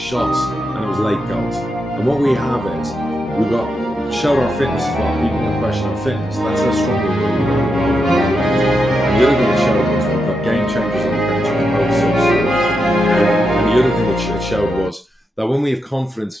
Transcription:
Already playing: D3 F3 A#3 D4 F4 A#4
0.14 C2 C3 D#3 G3 C4 D#4 G4 D#5 D#6
0.31 G3 D#4 C5
0.47 C2 C3 D#3 C4 G4 D#5
0.64 G3 D4 D#4 G4 C5 D6
0.81 G#1 G#2 F3 G#3 C4 F4 G#4 C6
0.99 C4 F4 G#4 C5
1.16 A#1 A#2 F3 D4 F4 A#4 F5
1.35 F3 A#3 D4 D5
1.53 A#1 A#2 D4 F4 F5
1.71 A#3 D4 F4 D5
1.87 A#1 A#2 D4 F4 D5 F5
2.06 A#3 D4 F4 D5 A#5
2.23 D#2 D#3 G3 C4 D#4 G4 A#4 G5 C6
2.41 A#3 D#4 A#4 D#5 A#5
2.58 D#2 F3 G3 A#3 D4 G4 G5
2.75 G#3 A#3 G4 A#4 D#5 G#5
2.92 D#2 D#3 G3 D#4 G4 D#5 G5
3.10 D#3 A#3 A#4 D#5
3.26 D2 D3 F3 D4 A#4 D5 F5
3.43 G3 A#3 D4 D5 F5
3.60 D2 G3 A#3 D4 G4 A#4 D5 A#5
3.77 F3 A#3 A#4 D5 F5
3.93 D2 A#3 D4 F4 A#4 D5 F5
4.10 G#3 A#3 A#4 D5 F5 G#5
4.26 F1 F2 F3 G#3 A#3 F4 G#4 C5 G#5 A#5
4.42 G#3 C4 F4 G#4 F5 G#5
4.59 E1 E2 E3 D4 E4 D5 E5
4.76 F#3 D4 E4 G#4 D5 F#5
4.93 D#2 D#3 E3 G3 D#4 E4 C#5 E5 G5
5.12 C#4 D#4 E4 D#5
5.28 G#1 G#2 D#3 G3 G#3 D#4 C5 G5
5.46 D#3 C4 G#4 D#5
5.63 G#1 G#2 D#3 G#3 D#4 F4 C5 G#5
5.81 C4 D#4 D#5
5.97 G#1 G#2 G#3 C5 D#5
6.17 C4 C#4 D#4 D#5
6.34 D#2 G#2 D#3 G#3 C4 D#4
6.44 D#3
6.53 G#3
6.62 D#4
6.70 C5
6.79 G#4
6.86 G2 G3 A#3 D#4 G4 D#5
6.96 C6
7.04 G#2 G#3 C4 D#4 G#4
7.13 G#4
7.30 D#4
7.37 C#2 A#2 C#3 G3 A#3 C#4
7.47 A#3
7.55 G3
7.69 C#2 C#3 G3 A#3 C#4 C#5
7.79 G4
7.87 G5
7.96 C#6
8.03 F2 F3 G#3 C#4 F4 G5
8.12 G4
8.19 G2 G3 A#3 D#4 G4 C#5
8.28 G4
8.36 C2 C3 G#3 C4 D#4 G#4 C5 D#5 G#5
8.46 C4
8.54 G#3
8.62 D#4
8.79 G#4
8.87 C#4 G4 A#4 D#5
8.96 D#6
9.03 C#2 C#3 G#3 C#4 E4 G#4 C#5 E5
9.13 C#4
9.21 G#3
9.30 E4
9.37 D#2 D#3 G#3 C#4 F4 C5 D#5
9.47 G#3
9.56 D#4
9.73 G#3 C4 D#4 G#4 C5 D#5
9.90 C6
9.99 G#5
10.07 D#2 D#3 G3 A#4 D#5
10.16 G3
10.34 A#4
10.42 G#1 G#2 G#3 C4 D#4 C5 D#5
10.51 D#3
10.59 G#3
10.68 D#4
10.76 C5
10.85 G#4
10.93 A#3 D#4 G4 D#5
11.02 C6
11.10 C4 D#4 G#4 D#5
11.18 G#4
11.35 D#4
11.43 A#1 A#2 G3 A#3 C#4 C#5 G5
11.52 A#3
11.61 G3
11.78 G3 A#3 C#4 C#5
11.86 G4
11.94 G5
12.03 C#6
12.12 G#3 C#4 F4
12.20 G4
12.29 A#3 D#4 G4
12.36 G4
12.44 G#1 G#2 F3 C4 F4 G#4 C5 G#5
12.53 F3
12.61 G#3
12.70 F4
12.77 F3 G#3 C4 F4 C5 G#5
12.87 G#4
13.12 G3 C4 D#4
13.21 G#4
13.39 F4
13.46 A#1 A#2 F3 G3 C4 D#4 A#4 F5 A#5
13.56 A#3
13.65 F3
13.81 F3 A#3 D4 A#4 F5
13.91 F4
14.08 A#5
14.17 F5
14.26 F4
14.35 A#4
14.43 F4
14.51 D#2 D#3 G3 A#3 G4 C5 G5 A#5
14.69 G3 D#4 A#4 G5 A#5
14.86 D#2 D#4 G4 G5 A#5

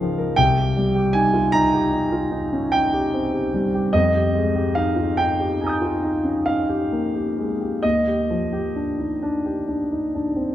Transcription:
Already playing: C#2 F3 G#3 C#4 D#4 F4 A#4 F5
0.18 A#4
0.36 C2 G5
0.58 G4
0.77 G3
0.95 G4
1.13 D#4 G#5
1.34 F4
1.52 D#4 A#5
1.73 G4
1.92 D#4
2.12 F4
2.31 D#4
2.53 C#4
2.72 D#4 G5
2.93 G4
3.14 C4
3.34 G4
3.54 G3
3.74 G4
3.93 F2 D#5
4.15 G4
4.35 G#3
4.56 G4
4.75 D#4 F5
4.96 F4
5.17 D#4 G5
5.39 G4
5.60 D#4 G#5 A#5
5.67 D#6 G6
5.81 F4
6.03 D#4
6.24 C#4
6.46 D#4 F5
6.69 G4
6.92 A#3
7.15 G4
7.38 G#3
7.60 G4
7.83 D#2 D#5
8.07 G4
8.30 F3
8.53 G4
8.76 D4
8.99 D#4
9.23 D4
9.45 G4
9.68 D4
9.91 D#4
10.15 D4
10.36 C4

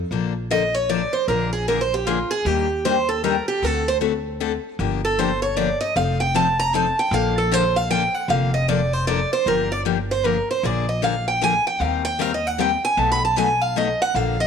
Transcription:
0.11 A#1 D3 F3 A#3 D4 A4
0.51 D3 F3 A#3 D4 A4 D#5
0.75 C#5
0.89 D3 F3 A#3 D4 A4 D5
1.13 C5
1.28 A#1 D3 F3 A#3 D4 G#4 A#4
1.53 G#4
1.68 D3 F3 A#3 D4 G#4 A#4
1.81 C5
1.94 G4
2.07 D3 F3 A#3 D4 F4 G#4
2.31 G#4
2.45 D#2 D#3 G3 A#3 D4 G4
2.85 D#3 G3 A#3 D4 G4 C5
3.09 A4
3.24 D#3 G3 A#3 D4 G4 A#4
3.48 G4
3.62 D2 D3 A3 C4 F#4 A4
3.88 C5
4.01 D3 A3 C4 F#4 A4
4.40 D3 A3 C4 F#4 A4
4.79 G1 D3 F3 A#3 D4 G4
5.05 A4
5.19 D3 F3 A#3 D4 G4 C5
5.42 C#5
5.56 D3 F3 A#3 D4 G4 D5
5.81 D#5
5.96 F1 F3 C4 D#4 A4 F5
6.20 G5
6.34 F3 C4 D#4 A4 A5
6.59 A#5
6.73 F3 C4 D#4 A4 A5
6.99 G5
7.11 A#1 D3 F3 A#3 D4 A4 F5
7.38 A4
7.52 D3 F3 A#3 D4 A4 C5
7.76 F5
7.90 D3 F3 A#3 D4 A4 G5
8.14 F#5
8.28 F1 D3 F3 A#3 D4 A4 F5
8.54 D#5
8.68 D3 F3 A#3 D4 A4 D5
8.93 C5
9.07 D3 F3 A#3 D4 A4 D5
9.33 C5
9.46 G1 D3 F3 A#3 D4 G4 A#4
9.72 D5
9.85 D3 F3 A#3 D4 G4
10.11 C5
10.24 D3 F3 A#3 D4 G4 A#4
10.51 C5
10.63 A#1 D3 F3 A#3 D4 G#4 D5
10.89 D#5
11.02 D3 F3 A#3 D4 G#4 F5
11.28 G5
11.41 D3 F3 A#3 D4 G#4 G#5
11.67 G5
11.80 D#2 D#3 G3 C4 G4 A#4 F5
12.05 G5
12.19 D#3 G3 C4 G4 A#4 F5
12.34 D#5
12.47 F#5
12.58 D#3 G3 C4 G4 A#4 G5
12.85 G#5
12.97 B1 B2 F#3 A3 D#4 F#4 A5
13.12 B5
13.25 A5
13.36 B2 F#3 A3 D#4 F#4 G#5
13.61 F5
13.76 B2 F#3 A3 D#4 F#4 D#5
14.02 F#5
14.14 A#1 D3 F3 A#3 D4 A4 F5
14.40 D#5

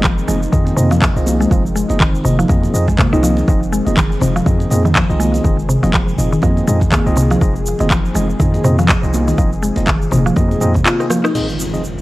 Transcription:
Already playing: F1 D#3 F3 G#3 C4 D#4
0.03 F3, kick, clap, low conga, shaker
0.18 shaker
0.28 F1 G#3 C4 D#4 F4 G#4 D#5, muted conga, high conga, low conga, shaker
0.43 shaker
0.52 F2 D#3 C4 D#4 F4 G#4 D#5, kick, shaker
0.67 muted conga, shaker
0.77 F2 C3 C4 D#4 F4 G#4 D#5, high conga, shaker
0.91 F3, low conga, shaker
1.01 F3, kick, clap, muted conga, shaker
1.16 C2 C4 D#4 F4 G#4 D#5, shaker
1.27 high conga, shaker
1.40 G#3, muted conga, shaker
1.51 F1 F3 C4 D#4 F4 G#4 D#5, kick, shaker
1.66 shaker
1.76 G#3, shaker
1.89 F1 C4 D#4 F4 G#4 D#5, muted conga, high conga, shaker
2.00 D#3, kick, clap, low conga, shaker
2.15 shaker
2.24 F1 C3 C4 D#4 F4 G#4 D#5, high conga, shaker
2.39 F3, shaker
2.48 F2 F3 C4 D#4 F4 G#4 D#5, kick, high conga, low conga, shaker
2.63 muted conga, shaker
2.74 F2 C4 D#4 F4 G#4 D#5, shaker
2.88 G#3, kick, low conga, shaker
2.98 C3, kick, clap, muted conga, high conga, shaker
3.13 C2 C4 D#4 F4 G#4 D#5, shaker
3.23 F3, high conga, shaker
3.37 muted conga, shaker
3.48 F1 F3 C4 D#4 F4 G#4 D#5, kick, shaker
3.63 shaker
3.72 G#3, shaker
3.86 F1 C4 D#4 F4 G#4 D#5, muted conga, high conga, shaker
3.97 D#3, kick, clap, low conga, shaker
4.12 shaker
4.21 F1 C3 C4 D#4 F4 G#4 D#5, muted conga, high conga, low conga, shaker
4.36 F3, shaker
4.46 F2 F3 C4 D#4 F4 G#4 D#5, kick, mid tom, shaker
4.60 muted conga, shaker
4.70 F2 C4 D#4 F4 G#4 D#5, mid tom, high conga, shaker
4.85 D#3, low conga, shaker
4.95 F3, kick, clap, muted conga, shaker
5.09 C2 C4 D#4 F4 G#4 D#5, shaker
5.20 G#3, high conga, shaker
5.34 muted conga, shaker
5.44 F1 D#3 C4 D#4 F4 G#4 D#5, kick, shaker
5.59 shaker
5.69 C3, shaker
5.83 F1 F3 C4 D#4 F4 G#4 D#5, muted conga, high conga, shaker
5.94 F3, kick, clap, low conga, shaker
6.08 shaker
6.18 F1 C4 D#4 F4 G#4 D#5, mid tom, shaker
6.32 D#3, shaker
6.42 F2 F3 C4 D#4 F4 G#4 D#5, kick, high conga, low conga, shaker
6.57 muted conga, shaker
6.67 F2 G#3 C4 D#4 F4 G#4 D#5, mid tom, shaker
6.81 kick, low conga, shaker
6.92 D#3, kick, clap, muted conga, high conga, shaker
7.06 C2 C4 D#4 F4 G#4 D#5, shaker
7.16 C3, high conga, shaker
7.30 F3, muted conga, shaker
7.41 F1 F3 C4 D#4 F4 G#4 D#5, kick, shaker
7.56 shaker
7.66 shaker
7.79 F1 D#3 C4 D#4 F4 G#4 D#5, muted conga, high conga, shaker
7.90 F3, kick, clap, low conga, shaker
8.05 shaker
8.14 F1 G#3 C4 D#4 F4 G#4 D#5, muted conga, high conga, low conga, shaker
8.30 shaker
8.40 F2 D#3 C4 D#4 F4 G#4 D#5, kick, mid tom, shaker
8.54 muted conga, shaker
8.64 F2 C3 C4 D#4 F4 G#4 D#5, mid tom, high conga, shaker
8.79 F3, low conga, shaker
8.88 F3, kick, clap, muted conga, shaker
9.03 C2 C4 D#4 F4 G#4 D#5, shaker
9.14 high conga, shaker
9.28 D#3, muted conga, shaker
9.38 F1 F3 C4 D#4 F4 G#4 D#5, kick, shaker
9.52 shaker
9.62 G#3, shaker
9.76 F1 C4 D#4 F4 G#4 D#5, muted conga, high conga, shaker
9.86 D#3, kick, clap, low conga, shaker
10.02 shaker
10.11 F1 C3 C4 D#4 F4 G#4 D#5, mid tom, high conga, low conga, shaker
10.26 F3, shaker
10.36 F2 F3 C4 D#4 F4 G#4 D#5, kick, high conga, low conga, shaker
10.51 muted conga, shaker
10.60 F2 C4 D#4 F4 G#4 D#5, mid tom, high conga, shaker
10.74 C3, kick, low conga, shaker
10.85 F4, clap, muted conga, high conga, shaker
11.00 C4 D#4 F4 G#4 D#5, cross-stick, shaker
11.10 F3, cross-stick, high conga, shaker
11.24 D#4, cross-stick, muted conga, shaker
11.35 D#3 F3 G#3 C4 D#4 F4 G#4 D#5, mid tom, crash, impact, shaker
11.49 shaker
11.60 shaker
11.74 C4 D#4 F4 G#4 D#5, shaker
11.84 shaker

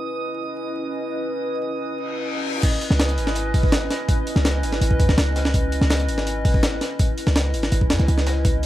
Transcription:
Already playing: C#4 E4 B4 D#5 D#6
1.90 reverse cymbal
2.63 C#4 E4 B4 D#5, kick, closed hi-hat, open hi-hat, crash
2.81 closed hi-hat, open hi-hat
2.90 C#2, snare
2.99 snare, closed hi-hat, open hi-hat
3.09 snare, closed hi-hat
3.18 G#1, closed hi-hat, open hi-hat
3.27 snare, closed hi-hat
3.35 closed hi-hat, open hi-hat
3.54 kick, open hi-hat
3.63 kick
3.72 snare, closed hi-hat, open hi-hat
3.90 snare, closed hi-hat, open hi-hat
4.09 C#4 E4 B4 D#5, kick, closed hi-hat, open hi-hat
4.27 closed hi-hat, open hi-hat
4.36 C#2, snare, closed hi-hat
4.45 snare, closed hi-hat, open hi-hat
4.63 G#1, closed hi-hat, open hi-hat
4.72 snare, closed hi-hat
4.81 G#1, closed hi-hat, open hi-hat
4.91 kick
5.00 F#2, kick, closed hi-hat, open hi-hat
5.09 C#2, snare
5.18 C#2, snare, closed hi-hat, open hi-hat
5.36 snare, closed hi-hat, open hi-hat
5.45 snare
5.54 C#4 E4 B4 D#5, kick, closed hi-hat, open hi-hat
5.72 closed hi-hat, open hi-hat
5.81 C#2, snare
5.90 snare, closed hi-hat, open hi-hat
6.00 snare, closed hi-hat
6.09 G#1, closed hi-hat, open hi-hat
6.18 snare, closed hi-hat
6.27 closed hi-hat, open hi-hat
6.45 kick, open hi-hat
6.54 kick
6.63 snare, closed hi-hat, open hi-hat
6.81 snare, closed hi-hat, open hi-hat
6.99 kick, closed hi-hat, open hi-hat
7.18 closed hi-hat, open hi-hat
7.27 C#2, snare, closed hi-hat
7.36 snare, closed hi-hat, open hi-hat
7.54 G#1, closed hi-hat, open hi-hat
7.62 snare, closed hi-hat
7.72 G#1, closed hi-hat, open hi-hat
7.81 kick
7.90 F#2, snare, closed hi-hat, open hi-hat
7.99 C#2, snare, closed hi-hat
8.08 C#2, open hi-hat
8.18 snare
8.27 snare, closed hi-hat, open hi-hat
8.45 C#4 E4 B4 D#5, kick, closed hi-hat, open hi-hat

